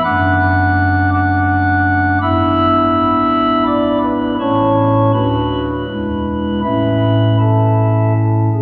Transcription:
0.04 F#1 F#2 A3 D4 F#5 D6 F#6
1.13 F#5 D6 F#6
2.22 G#1 G#2 B3 D4 E4 E5 B5 E6
3.67 D5 B5 D6
4.02 B4 B5
4.40 A1 A2 A3 C#4 E4 C#5 A5 C#6
5.13 D1 D2 A3 D4 F#4 B4 B5
5.88 E1 E2 G#3 D4 E4
6.63 A1 A2 A3 C#4 E4 B4 E5 B5
7.39 A4 E5 A5
8.54 G#4

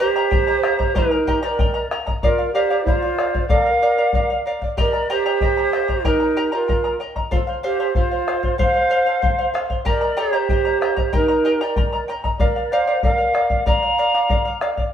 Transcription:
0.00 G4 A#4 C5 D#5 G5 A#5
0.16 G4 A#4 D#5 G5 A#5
0.31 A#4 D#5 G5 A#5, bombo low
0.47 A#4 D#5 A#5
0.63 A#4 D#5 G5 A#5, bombo rim
0.79 A#4 D#5 A#5, bombo low
0.95 D#4 G4 A#4 D#5 G5 A#5, bombo low
1.11 A#4 D#5 A#5
1.27 G4 A#4 D#5 G5 A#5, bombo low
1.42 G4 A#4 C5 D5 D#5 G5 A#5
1.48 A#4
1.59 A#4 D#5 G5 A#5, bombo low
1.74 A#4 D#5 A#5
1.91 A#4 D#5 G5 A#5, bombo rim
2.07 A#4 D#5 A#5, bombo low
2.23 F4 A#4 D5 F5, bombo low
2.38 D5 F5
2.53 G4 A#4 C5 D5 F5
2.70 A#4 D5 F5
2.83 E4 A#4 C5 D5, bombo low
2.88 F5
2.95 F4
3.02 D5 F5
3.18 A#4 D5 F5, bombo rim
3.34 D5 F5, bombo low
3.47 A4 A#4 D5 F5, bombo low
3.65 A#4 D5 F5
3.82 A#4 D5 F5
3.98 A#4 D5 F5
4.13 A#4 D5 F5, bombo low
4.30 D5 F5
4.46 A#4 D5 F5
4.62 D5 F5, bombo low
4.77 G4 A#4 D5 D#5 G5 A#5, bombo low
4.93 A#4 D#5 A#5
5.10 G4 A#4 C5 D#5 G5 A#5
5.26 G4 A#4 D#5 G5 A#5
5.41 A#4 D#5 G5 A#5, bombo low
5.57 A#4 D#5 A#5
5.72 A#4 D#5 G5 A#5, bombo rim
5.88 A#4 D#5 A#5, bombo low
6.05 D#4 G4 A#4 D#5 G5 A#5, bombo low
6.20 A#4 D#5 A#5
6.37 G4 A#4 D#5 G5 A#5
6.52 F4 G4 A#4 D#5 G5 A#5
6.68 A#4 D#5 G5 A#5, bombo low
6.84 A#4 D#5 A#5
7.00 A#4 D#5 G5 A#5
7.16 A#4 D#5 A#5, bombo low
7.31 F4 A4 C5 F5, bombo low
7.47 C5 F5
7.63 G4 A4 C5 F5
7.80 A4 C5 F5
7.95 F4 A4 C5 F5, bombo low
8.11 C5 F5
8.27 A4 C5 F5, bombo rim
8.43 C5 F5, bombo low
8.58 A4 C5 F5, bombo low
8.74 C5 F5
8.90 A4 C5 F5
9.06 A4 C5 F5
9.22 A4 C5 F5, bombo low
9.39 C5 F5
9.54 A4 C5 F5, bombo rim
9.70 C5 F5, bombo low
9.85 G4 A#4 D5 D#5 G5 A#5, bombo low
10.01 A#4 D#5 A#5
10.17 G4 A#4 C5 D#5 G5 A#5
10.33 G4 A#4 D#5 G5 A#5
10.49 A#4 D#5 G5 A#5, bombo low
10.65 A#4 D#5 A#5
10.81 A#4 D#5 G5 A#5, bombo rim
10.96 A#4 D#5 A#5, bombo low
11.13 D#4 G4 A#4 D#5 G5 A#5, bombo low
11.28 A#4 D#5 A#5
11.45 G4 A#4 D#5 G5 A#5
11.61 G4 A#4 D5 D#5 G5 A#5
11.76 A#4 D#5 G5 A#5, bombo low
11.93 A#4 D#5 A#5
12.08 A#4 D#5 G5 A#5
12.24 A#4 D#5 A#5, bombo low
12.40 A#4 D5 F5, bombo low
12.56 D5 F5
12.71 A#4 C5 D5 F5
12.87 A#4 D5 F5
13.03 A#4 D5 F5, bombo low
13.18 D5 F5
13.34 A#4 D5 F5, bombo rim
13.50 D5 F5, bombo low
13.66 A#4 D5 F5 A#5, bombo low
13.83 D5 F5
13.98 A#4 D5 F5
14.14 A#4 D5 F5
14.29 A#4 D5 F5, bombo low
14.45 D5 F5
14.61 A#4 D5 F5, bombo rim
14.77 D5 F5, bombo low

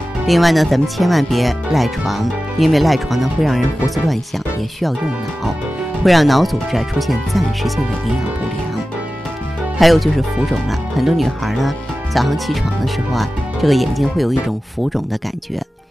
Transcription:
Already playing: D4 G4
0.15 D2 F#3 D4 F#4 F#5, cowbell, high conga, low conga, low agogo, short guiro
0.31 C4 C5 C6, cowbell, high conga, long guiro
0.48 F#3 F#4 F#5, high conga, low agogo
0.64 A1, cowbell, high conga, low timbale, low agogo, short guiro
0.81 C4 E4 C5 C6, high conga, short guiro
0.97 G3 C4 E4 G4 G5, cowbell, high conga, low agogo, long guiro
1.14 high conga, low agogo
1.30 E4 G4 E5 E6, cowbell, high conga, low timbale, low agogo, short guiro
1.47 D2, high conga, short guiro
1.63 D4 F#4 F#5 F#6, cowbell, high conga, low agogo, long guiro
1.80 C4 G4 B4 C5 C6, high conga, low agogo
1.97 G1 F#4 A4, cowbell, high conga, low timbale, low agogo, short guiro
2.14 G3 G4 G5, cowbell, short guiro
2.30 D4 G4, cowbell, high conga, low agogo, long guiro
2.47 B3 B4 B5, high conga
2.64 cowbell, high conga, low timbale, low agogo, short guiro
2.80 D2 F#3 D4 F#4 F#5, cowbell, high conga, low conga, low agogo, short guiro
2.97 C4 C5 C6, cowbell, high conga, long guiro
3.13 F#3 F#4 F#5, high conga, low agogo
3.30 A1, cowbell, high conga, low timbale, low agogo, short guiro
3.47 C4 E4 C5 C6, high conga, short guiro
3.63 A1 E4 G4 A4 C5 E5, cowbell, high conga, high timbale, long guiro
3.79 A1 E4 G4 A4 C5 E5, cowbell, high conga, high timbale, long guiro
3.95 A1 E4 G4 A4 C5 E5, cowbell, high conga, high timbale, long guiro
4.45 D2 D4 F#4 A4 C5 D5, cowbell, high conga, high timbale, long guiro
4.95 D4 G4, cowbell, high conga, low agogo, long guiro
5.12 B3 B4 B5, high conga
5.28 cowbell, high conga, low timbale, low agogo, short guiro
5.44 D2 F#3 D4 F#4 F#5, cowbell, high conga, low conga, low agogo, short guiro
5.61 C4 C5 C6, cowbell, high conga, low conga, long guiro
5.78 F#3 F#4 F#5, high conga, low agogo
5.94 A1, cowbell, high conga, low timbale, low agogo, short guiro
6.10 C4 E4 C5 C6, high conga, short guiro
6.27 G3 C4 E4 G4 G5, cowbell, high conga, low agogo, long guiro
6.44 high conga, low agogo
6.60 E4 G4 E5 E6, cowbell, high conga, low timbale, low agogo, short guiro
6.77 D2, high conga, short guiro
6.93 D4 F#4 F#5 F#6, cowbell, high conga, low agogo, long guiro
7.10 C4 G4 B4 C5 C6, high conga, low agogo
7.26 G1 F#4 A4, cowbell, high conga, low timbale, low agogo, short guiro
7.43 G3 G4 G5, cowbell, high conga, short guiro
7.60 D4 G4, cowbell, high conga, low agogo, long guiro
7.76 B3 B4 B5, high conga
7.93 cowbell, high conga, low timbale, low agogo, short guiro
8.09 D2 F#3 D4 F#4 F#5, cowbell, high conga, low conga, low agogo, short guiro
8.26 C4 C5 C6, cowbell, long guiro
8.42 F#3 F#4 F#5, high conga, low agogo
8.59 A1, cowbell, high conga, low timbale, low agogo, short guiro
8.76 C4 E4 C5 C6, high conga, short guiro
8.92 G3 C4 E4 G4 G5, cowbell, high conga, low agogo, long guiro
9.08 high conga, low agogo
9.25 E4 G4 E5 E6, cowbell, high conga, low timbale, low agogo, short guiro
9.41 D2, high conga, short guiro
9.57 D4 F#4 F#5 F#6, cowbell, high conga, low agogo, long guiro
9.74 C4 F#4 A4 C5 C6, high conga, low agogo
9.90 G1 F#4 A4, cowbell, high conga, low timbale, low agogo, short guiro
10.08 G3 G4 G5, cowbell, high conga, short guiro
10.24 D4 G4, cowbell, high conga, low agogo, long guiro
10.40 B3 B4 B5, high conga
10.56 cowbell, high conga, low timbale, low agogo, short guiro
10.73 D2 F#3 D4 F#4 F#5, cowbell, high conga, low conga, low agogo, short guiro
10.89 C4 C5 C6, cowbell, high conga, long guiro
11.06 F#3 F#4 F#5, high conga, low agogo
11.22 A1, cowbell, high conga, low timbale, low agogo, short guiro
11.39 C4 E4 C5 C6, high conga, short guiro
11.55 G3 C4 E4 G4 G5, cowbell, high conga, low agogo, long guiro
11.72 high conga, low agogo
11.88 E4 G4 E5 E6, cowbell, high conga, low timbale, low agogo, short guiro
12.04 D2, high conga, short guiro
12.21 D4 F#4 F#5 F#6, cowbell, high conga, low agogo, long guiro
12.38 C4 G4 B4 C5 C6, high conga, low agogo
12.54 G1 F#4 A4, cowbell, high conga, low timbale, low agogo, short guiro
12.71 G3 G4 G5, cowbell, high conga, short guiro
12.87 D4 G4, cowbell, high conga, low agogo, long guiro
13.04 B3 B4 B5, high conga
13.20 cowbell, high conga, low timbale, low agogo, short guiro
13.37 D2 F#3 D4 F#4 F#5, cowbell, high conga, low conga, low agogo, short guiro
13.53 C4 C5 C6, cowbell, high conga, low conga, long guiro
13.70 F#3 F#4 F#5, high conga, low agogo
13.86 A1, cowbell, high conga, low timbale, low agogo, short guiro
14.03 C4 E4 C5 C6, high conga, short guiro
14.36 A1 E4 G4 A4 C5 E5, cowbell, high conga, high timbale, long guiro

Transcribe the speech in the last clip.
另外呢，咱们千万别赖床，因为赖床呢会让人胡思乱想，也需要用脑，会让脑组织出现暂时性的营养不良。还有就是浮肿了，很多女孩呢早上起床的时候啊，这个眼睛会有一种浮肿的感觉，